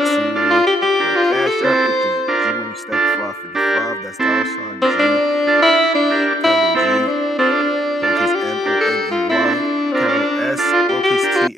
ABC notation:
X:1
M:4/4
L:1/8
Q:1/4=188
K:Dm
V:1 name="Alto saxophone"
D2 z F G G2 F | G A c4- c z | z8 | z6 C D- |
D3 E2 D2 z | E2 C2 D2 C D- | D3 F G3 A- | A F E D3 C D- |
D2 z F G G2 F |]
V:2 name="Transistor combo organ"
z2 [DFA] z3 [DGB] z | z2 [CEA] z3 [DFB] z | z2 [DFA] z3 [DGB] z | z2 [CEA] z3 [DFB] z |
z2 [DFA] z3 [DGB] z | z2 [CEA] z3 [DFA] z | z2 [DFA] z3 [DGB] z | z2 [CEA] z3 [DFB] z |
z2 [DFA] z3 [DGB] z |]